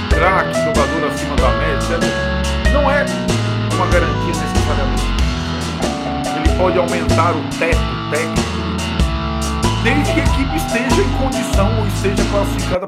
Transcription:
0.10 E2 B2 B3 D4 E4 G#4 D5, kick, closed hi-hat
0.53 E5, closed hi-hat
0.74 D2 E2 C#3 D5, snare, closed hi-hat
1.17 E2 C#3, closed hi-hat
1.37 A1 A2 E3 C#5, kick, snare, closed hi-hat
1.80 snare, closed hi-hat
2.01 C#2 A2 F#3 C#5, snare, closed hi-hat
2.43 A2 F#3, closed hi-hat
2.64 B1 B2 F#3 D#5, kick, closed hi-hat
3.07 snare, closed hi-hat
3.28 A1 B2 G#3, snare, closed hi-hat
3.70 B2 G#3 A3 B3 D#4 F#4 D5, closed hi-hat
3.91 G#1 B2 F#3, kick, closed hi-hat
4.14 B4
4.33 F#4, closed hi-hat
4.55 F#1 B2 G#3, kick, snare, closed hi-hat
4.97 B2 G#3, closed hi-hat
5.18 E2 B2, kick, crash
5.61 snare, closed hi-hat
5.80 D2 E2 C#3 D5 F5, snare, closed hi-hat
5.84 F#5
6.06 D5 F#5
6.24 E2 C#3 D5 F#5, muted upright bass stroke, closed hi-hat
6.45 E2 F#2 B2 G#4 E5, kick, snare, closed hi-hat
6.69 G#4 E5
6.88 G#4 E5, snare, closed hi-hat
7.08 E2 G#2 C#3 E5, snare, closed hi-hat
7.51 E2 C#3, muted upright bass stroke, closed hi-hat
7.72 A2 E3, kick, closed hi-hat
8.15 closed hi-hat
8.36 E2 A2 F#3, snare, closed hi-hat
8.78 A2 F#3, closed hi-hat
8.99 C#2 A2 E3, kick, closed hi-hat
9.42 closed hi-hat
9.63 A1 A2 F#3 B5, snare, closed hi-hat
9.87 G5
10.04 A2 F#3 E5, closed hi-hat
10.25 E1 E2 B2 A#5, kick, closed hi-hat
10.29 B5
10.50 G5
10.68 E5, muted upright bass stroke, closed hi-hat
10.88 F#1 E2 C#3 A#5, snare, closed hi-hat
10.92 B5
11.13 G5
11.32 E2 C#3 E5, muted upright bass stroke, closed hi-hat
11.51 G#1 E2 B2 D#5, kick, closed hi-hat
11.55 E5
11.96 closed hi-hat
12.17 A1 E2 C#3, snare, closed hi-hat
12.59 E2 C#3, closed hi-hat

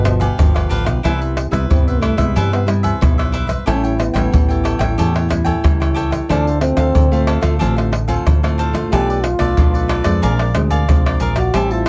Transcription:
Already playing: G1 G2 B2
0.04 F3 B3 D4, muted cavaquinho stroke, pandeiro, tamborim, shaker, surdo
0.20 G4 B4 F5, pandeiro, low agogo, shaker, surdo
0.38 G1 D3 F3 B3 D4, pandeiro, tamborim, high agogo, shaker, surdo
0.54 G1 G4 B4 F5, pandeiro, tamborim, high agogo, shaker
0.69 A1 D4 G4 B4 F5, pandeiro, shaker
0.85 B1 G4 F5, pandeiro, tamborim, shaker, surdo
1.03 C2 C3 G3 B3 E4 B4 C5 E5, pandeiro, tamborim, low agogo, shaker, surdo
1.21 B4 C5 E5, pandeiro, shaker
1.37 muted cavaquinho stroke, pandeiro, tamborim, shaker
1.51 C2 G3 B3 E4 B4 C5 E5, pandeiro, tamborim, shaker, surdo
1.69 C2 G2 G3 B3 C4 E4, pandeiro, high agogo, shaker, surdo
1.87 B3 B4 C5 E5, pandeiro, shaker
2.00 A3 E4 B4 C5 E5, pandeiro, tamborim, high agogo, shaker
2.16 C2 G3 G#3 B3 E4 B4 C5 E5, pandeiro, tamborim, shaker, surdo
2.35 G2 C3 G3 E4 B4 C5 E5, pandeiro, low agogo, shaker, surdo
2.52 B3 B4 C5 E5, pandeiro, tamborim, shaker
2.66 G3 B3 E4, muted cavaquinho stroke, pandeiro, tamborim
2.83 B4 C5 E5, pandeiro, low agogo, shaker, surdo
3.01 B1 G2 G3 B3 E4, pandeiro, tamborim, high agogo, shaker, surdo
3.18 B4 C5 E5, pandeiro, tamborim, high agogo, shaker
3.32 E4 B4 C5 E5, pandeiro
3.47 B4 C5 E5, pandeiro, tamborim, shaker, surdo
3.66 A1 A2 G3 C#4 E4 G4 A4 C#5 G5, pandeiro, tamborim, low agogo, shaker, surdo
3.84 A4 C#5 G5, pandeiro, shaker
3.98 B3, muted cavaquinho stroke, pandeiro, tamborim, shaker
4.14 A1 G3 C#4 E4 A4 C#5 G5, pandeiro, tamborim, shaker, surdo
4.32 A1 E3, pandeiro, high agogo, shaker, surdo
4.49 A4 C#5 G5, pandeiro, shaker
4.64 G4 A4 C#5 G5, pandeiro, tamborim, high agogo, shaker
4.79 A1 G3 C#4 E4 A4 C#5 G5, pandeiro, tamborim, shaker, surdo
4.98 E2 A2 G4 A4 C#5 G5, pandeiro, low agogo, shaker, surdo
5.14 A4 C#5 G5, pandeiro, tamborim, shaker
5.29 G3 C#4 E4, muted cavaquinho stroke, pandeiro, tamborim, shaker, surdo
5.45 A4 C#5 G5, pandeiro, low agogo, shaker, surdo
5.64 C#2 E3 G3 C#4 E4, pandeiro, tamborim, high agogo, shaker, surdo
5.80 A4 C#5 G5, pandeiro, tamborim, high agogo, shaker
5.94 G4 A4 C#5 G5, pandeiro, shaker
6.11 A4 C#5 G5, pandeiro, tamborim, shaker, surdo
6.29 D2 D3 A3 C4 D4 F4 A4 C5 F5, pandeiro, tamborim, low agogo, shaker, surdo
6.47 A4 C5 F5, pandeiro, shaker
6.61 A3 C4 F4, muted cavaquinho stroke, pandeiro, tamborim
6.77 D2 A4 C5 F5, pandeiro, tamborim, shaker, surdo
6.95 D2 A2, pandeiro, high agogo, shaker, surdo
7.11 A3 C4 F4 A4 C5 F5, pandeiro, shaker
7.27 D4 A4 C5 F5, pandeiro, tamborim, high agogo
7.41 D2 A3 C4 F4 A4 C5 F5, pandeiro, tamborim, shaker, surdo
7.59 A1 D3 A3 C4 D4 F4 A4 C5 F5, pandeiro, low agogo, shaker, surdo
7.77 A4 C5 F5, pandeiro, tamborim, shaker
7.92 muted cavaquinho stroke, pandeiro, tamborim
8.08 A3 C4 F4 A4 C5 F5, pandeiro, low agogo, shaker, surdo
8.26 D2 A2, pandeiro, tamborim, high agogo, shaker, surdo
8.43 A3 C4 F4 A4 C5 F5, pandeiro, tamborim, high agogo, shaker
8.58 D4 A4 C5 F5, pandeiro, shaker
8.73 A3 D4 F4 A4 C5 F5, pandeiro, tamborim, shaker, surdo
8.91 B1 B2 F4 G4 A4 B4 D5, pandeiro, tamborim, low agogo, shaker, surdo
9.09 A4 B4 D5, pandeiro, shaker
9.24 F4, muted cavaquinho stroke, pandeiro, tamborim
9.39 B1 A3 D4 F4 A4 B4 D5, pandeiro, tamborim, shaker, surdo
9.57 B1 B2 A3 D4 F4, pandeiro, high agogo, shaker, surdo
9.74 A4 B4 D5, pandeiro, shaker
9.88 F4 A4 B4 D5, pandeiro, tamborim, high agogo, shaker
10.04 F2 G#3 C4 D4 A4 B4 D5, pandeiro, tamborim, shaker, surdo
10.22 A#1 A#2 G#4 A#4 D5 F5, pandeiro, low agogo, shaker, surdo
10.39 A#4 D5 F5, pandeiro, tamborim, shaker
10.54 D2 G#3 C4 D4, muted cavaquinho stroke, pandeiro, tamborim, shaker, surdo
10.70 A#4 D5 F5, pandeiro, low agogo, shaker, surdo
10.88 C2 F3 G#3 C4 D4, pandeiro, tamborim, high agogo, shaker, surdo
11.06 A#4 D5 F5, pandeiro, tamborim, high agogo, shaker
11.20 A#1 G#4 A#4 D5 F5, pandeiro, shaker
11.36 F#4 A#4 D5 F5, pandeiro, tamborim, shaker, surdo
11.54 A1 A2 G3 C4 E4 G4 C5 E5 A5, pandeiro, tamborim, low agogo, shaker, surdo
11.71 F4 C5 E5 A5, pandeiro, shaker
11.86 muted cavaquinho stroke

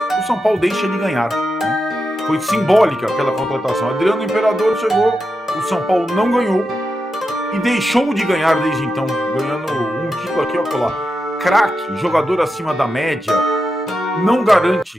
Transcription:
0.09 F2 D5 F#5
0.69 A#3 D4 G#4 A#4 D5
1.30 D#3 A#4 D#5
1.61 D#5 G5
1.90 A#3 D#4 G4
2.19 C5 D#5
2.48 A#2 A#4 D5
3.08 A#3 D#4 G4 C5
3.38 G4 A#4
3.68 D3 A4 C5
4.28 A3 D4 F#4 A4 C5
4.58 A#4 D5
4.88 A2 D5 F#5
5.19 A#4 D5
5.48 A3 D4 F#4 A4 D5
6.07 G2 G4 C5
6.69 A#3 D4 G4
7.14 A#4 D5
7.21 A4 C5
7.28 D3 A#4 D5
7.88 A#3 D4 G4
8.19 G4 A#4
8.47 D#3 G4 C5
9.07 A#3 D#4 G4 C5
9.39 A#4 D5
9.68 A#2 G4 C5
10.12 A#4 D5
10.27 A#3 D#4 G4 C5
10.65 C5 D#5
10.71 A4 D5
10.88 D3
11.46 A3 D4 F#4
12.07 A2
12.68 A3 D4 F#4
13.28 D3 A4 D#5
13.87 F#3 D4 F#4 A#4
14.47 A2 A4 C5

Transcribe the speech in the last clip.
o São Paulo deixa de ganhar. Né? Foi simbólica aquela contratação. Adriano Imperador chegou, o São Paulo não ganhou e deixou de ganhar desde então, ganhando um título aqui ou colar. Craque, jogador acima da média, não garante